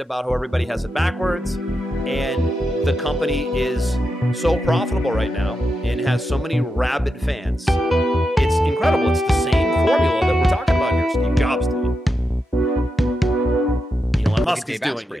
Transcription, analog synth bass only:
0.30 E1
0.53 E2
0.76 E1
0.99 E2
1.22 E1
1.45 E1
1.68 E1
1.91 E1
2.14 E1
2.37 E2
2.60 E1
2.83 E2
3.06 E1
3.29 E1
3.53 E1
3.76 B1
4.22 B2
4.45 B1
4.68 B2
4.91 B1
5.14 B1
5.37 B1
5.60 B1
5.83 B1
6.06 B2
6.30 B1
6.53 B2
6.76 B1
6.99 B1
7.22 B1
7.45 B1
7.68 E2
7.91 E2
8.14 E2
8.37 E2
8.49 E2
8.60 E2
8.83 E2
9.06 E2
9.29 D2
9.53 E2
9.76 E2
9.99 E2
10.22 E2
10.33 E2
10.45 E2
10.68 E2
10.91 E2
11.14 B1
11.60 B1
11.83 B1
12.07 B1
12.18 B1
12.30 B1
12.53 B1
12.76 B1
12.99 A1
13.22 B1
13.45 B1
13.68 B1
13.91 B1
14.03 B1
14.14 B1
14.37 B1

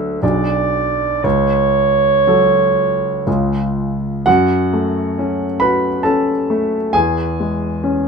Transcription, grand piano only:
Already playing: D2 F#3 D4 F#4
0.23 B1 F#3 D4 G#4
1.24 C#2
2.27 F#3 F#4 A4
3.27 C#2 G#3 F4 G#4
4.26 F#2 F#4 F#5
4.73 A3
5.19 C#4
5.60 F#4 B4 B5
6.03 C#4 A4 A5
6.50 A3
6.93 E2 G#4 G#5
7.40 G#3
7.84 C#4

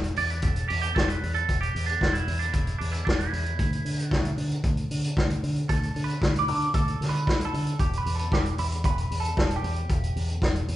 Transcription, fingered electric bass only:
0.18 E2
0.43 E1
0.70 E2
0.96 E1
1.23 E2
1.49 E1
1.75 E2
2.01 E1
2.28 E2
2.54 E1
2.80 E2
3.07 E1
3.33 E2
3.59 D2
3.85 D3
4.11 D2
4.38 D3
4.64 D2
4.91 D3
5.17 D2
5.43 D3
5.69 D2
5.96 D3
6.22 D2
6.48 D3
6.74 D2
7.01 D3
7.27 D2
7.54 D3
7.80 E1
8.06 E2
8.32 E1
8.59 E2
8.84 E1
9.11 E2
9.37 E1
9.63 E2
9.90 E1
10.16 E2
10.42 E1
10.69 E2

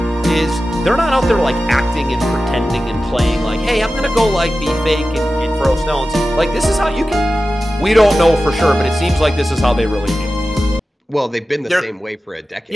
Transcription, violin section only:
Already playing: A#4 A#5
3.19 C5 C6
5.15 A#4 A#5
7.12 G#4 G#5
10.08 C5 C6

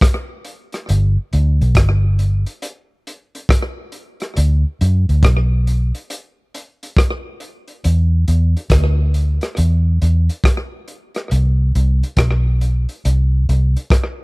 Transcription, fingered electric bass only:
0.90 G1
1.34 D2
1.61 B1
1.76 G1
4.37 D2
4.81 F#2
5.09 D2
5.24 B1
7.85 E2
8.28 E2
8.71 D2
9.58 E2
10.02 E2
11.32 C2
11.75 C2
12.18 B1
13.05 C2
13.49 C2

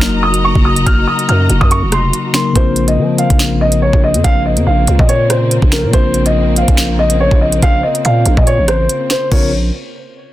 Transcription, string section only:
Already playing: F#4 D#5 A#5
2.55 C#3 A#3 C4
9.31 C#3 A#3 C4

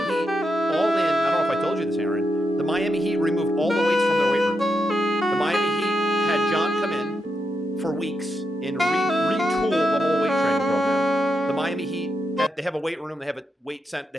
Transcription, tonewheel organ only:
0.05 F#3 D4 E4 G#4
3.63 F#3 G#3 D4 E4
7.24 G3 B3 C#4 A4
10.84 G3 B3 C#4 A4

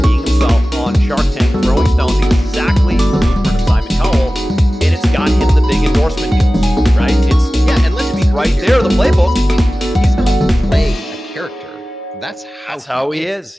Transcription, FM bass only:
0.04 B1
0.26 B1
1.17 F#1
1.63 G1
1.77 D2
2.08 G1
2.91 G1
3.13 D1
3.45 D1
3.67 E1
3.90 E1
4.81 E2
5.26 B1
5.41 B1
5.72 E1
6.54 E1
6.77 B1
7.08 B1
7.31 B1
7.54 B1
8.45 F#1
8.90 G1
9.04 D2
9.36 G1
10.18 G1
10.41 D1
10.72 E1

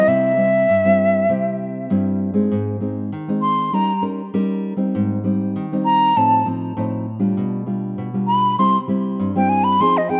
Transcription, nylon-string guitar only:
Already playing: G3 C4 E4
0.08 C3
0.37 G3 C4 E4
0.69 G2
0.85 G3 C4 E4
1.29 C3 G3 C4 E4
1.90 G2 G3 C4 E4
2.34 G#3 C4 D#4
2.51 G#2
2.80 G#3 C4 D#4
3.12 D#3
3.28 G#3 C4 D#4
3.73 G3 C#4 D#4 A#4
4.02 C#4 D#4 A#4
4.34 G3 C#4 D#4 A#4
4.77 G3 C4 D#4
4.95 G#2
5.24 G3 C4 D#4
5.56 D#3
5.72 G3 C4 D#4
6.16 A2 F3 C4 D#4
6.45 F3 C4 D#4
6.77 A2 F3 C4 D#4
7.19 G3 D4 F4
7.37 B2
7.66 G3 D4 F4
7.98 B2
8.14 G3 D4 F4
8.58 C3 G3 C4 E4
8.88 G3 C4 E4
9.19 G2
9.36 G3 C4 E4
9.80 F3 C4 D#4 G#4
10.09 C4 D#4 G#4

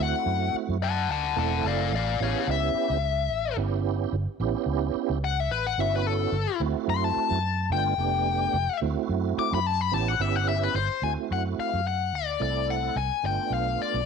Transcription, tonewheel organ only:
0.00 A3 C4 E4 F#4
1.36 A3 C4 E4 A4
2.20 B3 C#4 E4 G4
3.57 B3 C#4 E4 G4
4.40 B3 C#4 E4 G4
5.79 B3 C#4 E4 F#4
6.61 A3 C4 E4 F#4
7.71 A3 B3 D4 F4
7.99 A3 B3 D4 G4
8.81 A3 C4 E4 F#4
9.92 B3 C#4 E4 G4
10.20 B3 C#4 E4 G4
11.03 A3 C4 E4 F#4
12.40 A3 C4 E4 A4
13.23 A3 B3 D4 F4

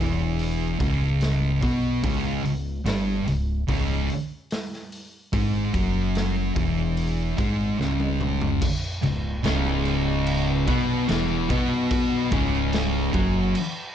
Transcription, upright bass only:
Already playing: E1
0.80 C#1
1.62 B1
2.04 C#1
2.43 C#1
2.84 G1
3.25 C#1
3.69 C#1
5.33 G#1
5.74 F#1
6.56 E1
7.38 G#1
7.79 C#1
9.04 C#1
9.44 C#1
10.68 B1
11.09 E1
11.50 B1
12.32 C#1
13.14 F#1

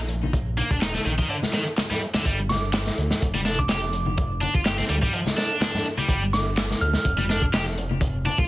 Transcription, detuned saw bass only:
Already playing: A#1
0.71 D#1
1.06 A#1
2.25 G1
2.98 D2
3.22 F1
4.55 G1
4.89 D2
6.09 G1
6.81 D2
7.05 F1
8.38 G1

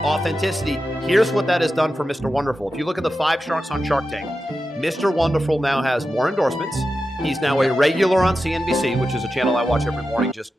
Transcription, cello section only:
Already playing: G2
0.62 C3
2.21 A2
2.99 E2
3.74 D3
4.48 D3
5.24 D3
5.99 D3
6.73 C3
7.47 C3
8.20 E2
8.95 C3
9.68 D3

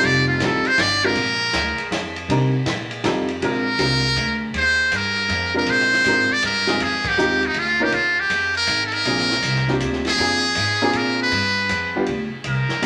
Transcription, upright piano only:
Already playing: G3 C4 D#4 F4 A4
0.42 G3 C4 D#4 F4 A4
1.04 G#3 C4 D4 F4 A#4
2.30 G3 C4 D4 D#4 A#4
3.04 G3 C4 D#4 F4 A4
3.43 G#3 C4 D4 F4 A#4
3.79 G#3 C4 D4 F4 A#4
5.54 G#3 C4 D4 F4 A#4
6.06 G#3 C4 D4 F4 A#4
6.67 G#3 C4 D#4 F4 G#4
7.17 G#3 C4 D#4 F4 G4
7.80 A#3 C#4 D#4 F4 A#4
9.06 A#3 C4 D4 F4 G#4
9.69 A#3 C4 D4 F4 G4
10.19 A#3 C4 D4 F4 G#4
10.82 A#3 C4 D4 F4 G#4
11.96 G3 B3 D4 F4 G4
12.82 A#3 D4

